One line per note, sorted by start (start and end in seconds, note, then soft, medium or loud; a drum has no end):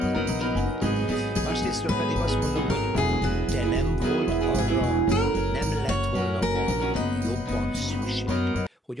0.00 0.13 F#2 medium
0.00 0.15 F#3 medium
0.00 0.15 B3 medium
0.00 0.81 B3 medium
0.00 0.14 D#4 medium
0.00 0.02 F#4 medium
0.00 0.55 F#4 medium
0.00 0.02 A#4 medium
0.00 0.13 A#4 medium
0.00 0.29 A#4 medium
0.00 0.83 C#5 loud
0.00 0.03 D#5 loud
0.00 0.29 D#5 medium
0.00 0.29 A#5 medium
0.00 tambourine soft
0.15 0.26 F#1 medium
0.15 0.41 F#3 medium
0.15 0.41 B3 medium
0.15 0.40 D#4 medium
0.15 0.40 A#4 medium
0.27 0.50 A#1 medium
0.27 0.42 F#5 medium
0.27 0.54 A#5 medium
0.27 0.41 D#6 medium
0.27 tambourine medium
0.41 0.80 F#3 medium
0.41 0.81 B3 medium
0.41 0.81 D#4 medium
0.41 0.81 A#4 medium
0.41 0.55 D#5 medium
0.41 0.54 B5 medium
0.55 0.66 F#1 medium
0.55 0.68 B4 medium
0.55 0.67 F#5 medium
0.55 0.68 G#5 medium
0.55 tambourine soft
0.69 0.94 A#4 medium
0.69 0.94 F#5 medium
0.81 1.04 G#1 loud
0.81 1.07 F#3 medium
0.81 1.52 B3 medium
0.81 1.07 B3 medium
0.81 1.08 D#4 medium
0.81 1.52 F#4 medium
0.81 1.53 G#4 medium
0.81 1.09 G#4 medium
0.81 1.53 D#5 medium
0.81 tambourine medium
0.96 tambourine soft
1.08 1.30 G#1 medium
1.08 1.48 F#3 medium
1.08 1.48 B3 medium
1.08 1.48 D#4 medium
1.08 1.47 G#4 medium
1.08 tambourine soft
1.35 1.63 A#1 medium
1.35 1.88 G#4 medium
1.35 tambourine medium
1.48 1.87 F#3 soft
1.48 1.88 B3 soft
1.48 1.89 D#4 soft
1.48 1.88 G#4 medium
1.48 tambourine soft
1.62 1.90 G#1 medium
1.62 tambourine soft
1.76 tambourine soft
1.87 2.11 G#2 medium
1.87 2.27 F#3 medium
1.87 2.05 B3 medium
1.87 2.27 B3 medium
1.87 2.27 D#4 medium
1.87 2.06 F#4 medium
1.87 2.06 G#4 medium
1.87 2.69 B4 loud
1.87 2.07 C#5 medium
1.87 tambourine soft
1.91 2.26 G#4 medium
2.14 2.37 G#1 medium
2.14 2.68 B3 medium
2.14 2.68 F#4 medium
2.14 2.68 G#4 medium
2.14 2.69 A#5 medium
2.14 tambourine soft
2.28 2.56 G#2 medium
2.28 2.55 D#3 medium
2.28 2.55 F#3 medium
2.28 2.54 B3 medium
2.28 2.54 D#4 medium
2.28 2.54 G#4 medium
2.28 tambourine soft
2.41 2.63 B1 medium
2.41 tambourine medium
2.55 2.96 G#2 medium
2.55 2.96 D#3 medium
2.55 2.93 F#3 medium
2.55 2.94 B3 medium
2.55 2.95 D#4 medium
2.55 2.95 G#4 medium
2.68 2.90 G#1 medium
2.68 2.96 A#4 medium
2.68 tambourine medium
2.93 3.17 E1 loud
2.93 3.20 F#3 medium
2.93 3.65 B3 medium
2.93 3.21 B3 medium
2.93 3.22 E4 medium
2.93 3.65 F#4 medium
2.93 3.65 G#4 medium
2.93 3.66 E5 medium
2.93 tambourine medium
2.97 3.23 G#4 medium
2.97 3.24 G#4 medium
3.09 tambourine soft
3.21 3.43 E1 medium
3.21 3.61 F#3 medium
3.21 3.62 B3 medium
3.21 3.62 E4 medium
3.21 4.25 F#4 medium
3.21 3.60 G#4 medium
3.21 tambourine soft
3.48 3.70 F#1 medium
3.48 tambourine medium
3.61 4.01 B3 soft
3.61 4.02 E4 soft
3.61 4.01 G#4 soft
3.61 tambourine soft
3.75 3.97 E1 medium
3.75 tambourine soft
4.00 4.29 E2 medium
4.00 4.41 F#3 medium
4.00 4.18 B3 medium
4.00 4.41 B3 medium
4.00 4.41 E4 medium
4.00 4.19 F#4 medium
4.00 4.19 G#4 medium
4.00 4.19 A#4 medium
4.00 tambourine soft
4.04 4.40 G#4 medium
4.27 4.50 E1 medium
4.27 4.81 B3 medium
4.27 4.81 F#4 medium
4.27 4.81 G#4 medium
4.27 4.81 E5 loud
4.27 tambourine medium
4.41 4.68 E3 medium
4.41 4.68 F#3 medium
4.41 4.67 B3 medium
4.41 4.67 E4 medium
4.41 4.66 G#4 medium
4.41 tambourine soft
4.54 4.76 G#1 medium
4.54 tambourine medium
4.58 5.11 G#4 medium
4.67 5.08 E3 medium
4.67 5.06 F#3 medium
4.67 5.08 B3 medium
4.67 5.08 E4 medium
4.67 5.08 G#4 medium
4.81 5.03 E1 medium
4.81 tambourine medium
5.07 5.30 F#1 loud
5.07 5.33 F#3 medium
5.07 5.78 C#4 medium
5.07 5.33 C#4 medium
5.07 5.79 F#4 medium
5.07 5.35 F#4 medium
5.07 5.79 A#4 medium
5.07 5.36 A#4 medium
5.07 5.79 F#5 medium
5.07 tambourine medium
5.11 5.88 A#4 loud
5.23 tambourine soft
5.34 5.57 F#1 medium
5.34 5.74 F#3 medium
5.34 5.75 C#4 medium
5.34 5.75 F#4 medium
5.34 5.73 A#4 medium
5.34 tambourine soft
5.61 5.83 G#1 medium
5.61 tambourine medium
5.74 6.14 C#4 soft
5.74 6.15 F#4 soft
5.74 6.14 A#4 medium
5.74 tambourine soft
5.88 6.10 F#1 medium
5.88 6.38 C#5 loud
5.88 tambourine soft
6.13 6.36 F#2 medium
6.13 6.54 F#3 medium
6.13 6.32 C#4 medium
6.13 6.54 C#4 medium
6.13 6.32 F#4 medium
6.13 6.54 F#4 medium
6.13 6.32 A#4 medium
6.13 6.53 A#4 medium
6.13 6.33 F#5 medium
6.13 tambourine soft
6.40 6.63 F#1 medium
6.40 6.94 C#4 medium
6.40 6.93 F#4 medium
6.40 6.94 A#4 medium
6.40 6.91 A#4 loud
6.40 6.95 G#5 medium
6.40 tambourine medium
6.54 6.81 F#3 medium
6.54 6.81 C#4 medium
6.54 6.80 F#4 medium
6.54 6.79 A#4 medium
6.68 6.90 A#1 medium
6.68 tambourine medium
6.80 6.93 F#3 medium
6.80 6.94 C#4 medium
6.80 6.94 F#4 medium
6.80 6.94 A#4 medium
6.94 7.39 F#1 medium
6.94 7.45 F#3 medium
6.94 7.79 B3 medium
6.94 7.47 B3 medium
6.94 7.47 D#4 medium
6.94 7.80 F#4 medium
6.94 8.51 B4 medium
6.94 7.80 D#5 medium
6.94 7.80 A#5 medium
6.94 tambourine medium
7.22 tambourine medium
7.35 tambourine soft
7.45 7.70 F#1 medium
7.45 7.87 F#3 medium
7.45 7.87 B3 medium
7.45 7.87 D#4 medium
7.45 tambourine soft
7.74 8.01 F#1 medium
7.74 tambourine medium
7.89 8.28 B3 medium
7.89 8.28 D#4 medium
7.89 tambourine soft
8.01 8.23 G#1 medium
8.01 tambourine soft
8.27 8.50 F#2 medium
8.27 8.67 F#3 medium
8.27 8.45 B3 medium
8.27 8.67 B3 medium
8.27 8.66 D#4 medium
8.27 8.45 F#4 medium
8.27 8.46 A#4 medium
8.27 8.65 A#4 medium
8.27 8.46 C#5 medium
8.27 tambourine soft
8.53 8.67 F#2 medium
8.53 8.67 B3 medium
8.53 8.67 F#4 medium
8.53 8.67 A#4 medium
8.53 8.67 D#5 medium
8.53 tambourine medium